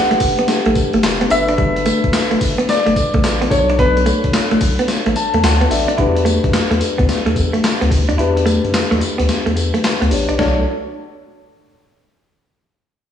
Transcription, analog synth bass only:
0.11 E1
0.21 E1
0.66 A1
0.94 G1
1.04 E1
1.31 G1
2.05 F#1
2.32 G1
2.41 G1
2.87 F#1
3.14 B1
3.24 A1
3.51 B1
4.24 A1
4.52 B1
4.61 B1
5.07 A1
5.34 E2
5.44 D2
5.71 A1
5.99 E2
6.44 F#2
6.71 E2
6.99 D2
7.09 E2
7.26 E2
7.82 D2
7.91 D2
8.09 D#2
8.19 E2
8.64 F#2
8.92 E2
9.20 D2
9.29 E2
9.47 E2
10.02 D2
10.11 A1
10.30 A#1
10.39 B1

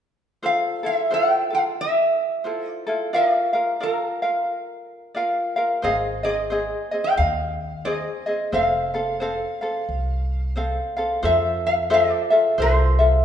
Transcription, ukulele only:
0.43 F4 A4 C5
0.83 E4 F4 A4
1.10 E4 F4 A4 C5
1.50 F4 A4
2.44 E4 F4 A4 C5
2.87 E4 F4 A4
3.13 F4 A#4 D5 F5
3.53 F4 A#4 F5
3.80 F4 A#4 D5 F5
4.22 F4 A#4 F5
5.15 F4 A#4 D5 F5
5.56 F4 A#4 F5
5.82 C4 G#4 C5 D#5
6.23 C4 G#4 D#5
6.50 C4 G#4 C5 D#5
6.91 C4 G#4 D#5
7.85 C4 G#4 C5 D#5
8.26 C4 G#4 D#5
8.52 C4 A4 C5 F5
8.94 C4 A4 F5
9.20 C4 A4 C5 F5
9.61 C4 A4 F5
10.56 C4 A4 C5 F5
10.97 C4 A4 F5
11.23 F4 A4 C5
11.90 F4 A4 C5 E5
12.30 F4 A4 E5
12.58 F4 A4 C5 E5
12.99 F4 A4 E5

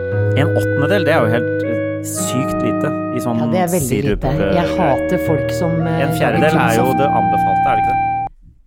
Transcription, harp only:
Already playing: F#2 C#4 E4 F#4
0.11 G#2
1.13 D#3
2.17 F#3 G#3 D#4
4.23 D#2
5.26 A#2
6.33 F3 A#3 C#4 D#4

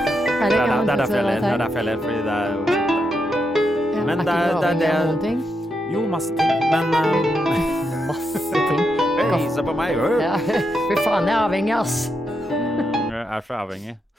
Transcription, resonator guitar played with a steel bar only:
0.07 D5
0.28 B4
0.50 B4
2.67 G4
2.88 E4
3.11 G4
3.32 B4
3.55 G#4
6.39 G5
6.49 E5
6.61 G5
6.72 E5
6.81 B4
6.92 A#4
7.04 A4
7.13 B4
7.24 A4
7.35 G4
7.46 E4
8.54 F#4
8.78 G#4
8.99 B4
9.22 C#5
10.53 G#4
10.75 B4
10.97 D5
12.94 G#5

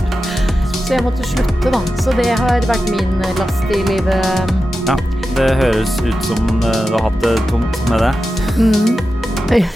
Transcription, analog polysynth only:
0.00 G#3 F4 D#5
1.48 G#3 F4 D#5
1.99 G#3 F4 D#5
3.48 G#3 F4 D#5
3.98 G#3 F4 D#5
5.48 G#3 F4 D#5
5.98 G#3 F4 D#5
7.49 G#3 F4 D#5
7.99 G#3 F4 D#5
9.48 G#3 F4 D#5

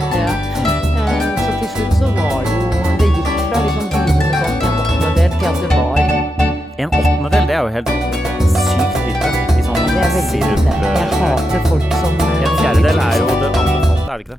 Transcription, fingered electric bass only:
0.12 A1
0.28 G1
0.66 D2
0.83 D2
1.37 G1
1.75 G1
1.92 G2
2.30 G1
2.45 A1
2.83 E2
2.99 C#2
3.54 D2
3.91 D2
4.07 D3
4.46 A#1
4.62 A1
4.99 E2
5.16 E2
5.70 D2
5.96 D2
6.09 D2
6.40 D2
6.93 D2
7.04 D2
7.33 D2
7.86 B1
8.40 F#2
8.95 B1
9.33 B1
9.48 B1
9.86 B1
10.03 C#2
10.56 C#2
11.11 D2
11.50 A1
11.66 D2
12.04 D2
12.20 D2
12.74 F#2
13.28 G1
13.66 D2
13.81 G1

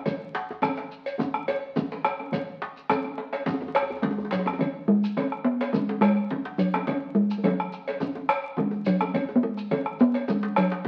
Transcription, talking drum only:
4.02 G#3
4.32 F#3
4.88 G#3
5.44 B3
5.73 G#3
6.01 G#3
6.58 F#3
7.15 G#3
7.38 G#3
7.44 F#3
8.58 G#3
8.87 F#3
9.36 B3
9.43 G#3
10.01 B3
10.29 G#3
10.58 F#3

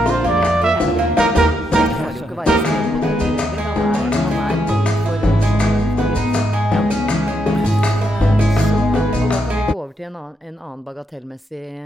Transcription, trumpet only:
Already playing: A#4
0.10 C5
0.27 D5
0.63 E5
1.18 A#4
1.37 A#4
1.74 A#4
2.48 A#4

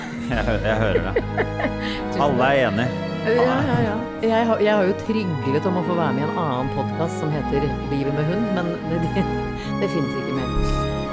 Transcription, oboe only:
0.33 D#4
1.19 G#4
1.96 F#4
2.33 E4
3.84 D#4
4.22 D#4
5.05 B4
5.82 A#4
6.56 G#4
6.93 F#4
7.30 G#4
8.02 D#4
8.82 G#4
9.64 C#5
10.37 D#5
11.09 C#5

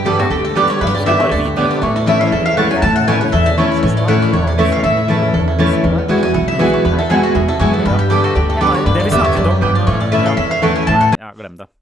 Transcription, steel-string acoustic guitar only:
Already playing: G2
0.05 D3 G3 B3 G4
0.19 B3 G4
0.30 D3
0.55 D3 G3 B3 G4
0.81 G2
1.06 D3 G3 B3 G4
1.19 B3 G4
1.31 D3
1.56 D3 G3 B3 G4
1.82 A2
2.06 E3 A3 C#4 E4
2.32 E2
2.57 E3 A3 C#4 E4
2.71 C#4 E4
2.82 A2
3.07 E3 A3 C#4 E4
3.21 C#4 E4
3.33 E2
3.58 E3 A3 C#4 E4
3.83 A2
4.08 E3 A3 C#4 E4
4.34 E2
4.58 E3 A3 C#4 E4
4.84 A2
5.08 E3 A3 C#4 E4
5.34 E2
5.59 E3 A3 C#4 E4
5.84 E2
6.08 E3 G#3 B3 F#4
6.22 B3 F#4
6.35 B2
6.59 E3 G#3 B3 F#4
6.85 E2
7.09 E3 G#3 B3 F#4
7.35 B2
7.60 E3 G#3 B3 F#4
7.85 G2
8.10 D3 G3 B3 G4
8.36 D3
8.60 D3 G3 B3 G4
8.87 G2
9.11 D3 G3 B3 G4
9.37 F#2
9.62 G2
9.87 A2
10.12 E3 A3 C#4 E4
10.37 E2
10.62 E3 A3 C#4 E4
10.88 A2
11.12 E3

